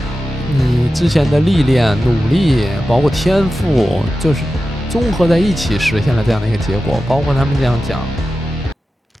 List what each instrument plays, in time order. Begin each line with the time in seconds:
Already playing: fingered electric bass C1, distorted electric guitar C2
0.59 fingered electric bass D#1, distorted electric guitar D#2, kick, open hi-hat
1.06 fingered electric bass G#1, distorted electric guitar G#2, kick
1.22 snare, open hi-hat
1.53 fingered electric bass D#1, distorted electric guitar D#2, kick
1.73 snare
1.87 open hi-hat
2.01 fingered electric bass D1, distorted electric guitar D2, kick
2.48 fingered electric bass C1, distorted electric guitar C2, kick, open hi-hat
3.11 fingered electric bass D#1, distorted electric guitar D#2, kick, open hi-hat
3.59 fingered electric bass G#1, distorted electric guitar G#2, kick
3.75 snare, open hi-hat
4.06 fingered electric bass D#1, distorted electric guitar D#2, kick
4.38 open hi-hat
4.54 fingered electric bass D1, distorted electric guitar D2, kick
5.01 fingered electric bass C1, distorted electric guitar C2, kick, open hi-hat
5.64 fingered electric bass D#1, distorted electric guitar D#2, kick, open hi-hat
6.12 fingered electric bass G#1, distorted electric guitar G#2, kick
6.28 snare, open hi-hat
6.59 fingered electric bass D#1, distorted electric guitar D#2, kick
6.90 fingered electric bass A#1, distorted electric guitar A#2, snare, open hi-hat
7.10 snare
7.22 fingered electric bass C1, distorted electric guitar C2, kick
7.37 fingered electric bass D#1, distorted electric guitar D#2, floor tom
7.54 fingered electric bass C1, distorted electric guitar C2, kick, open hi-hat, crash
8.16 fingered electric bass D#1, distorted electric guitar D#2, kick, open hi-hat
8.65 fingered electric bass G#1, distorted electric guitar G#2, kick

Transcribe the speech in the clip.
你之前的历练、努力，包括天赋，就是综合在一起实现了这样的一个结果。包括他们这样讲，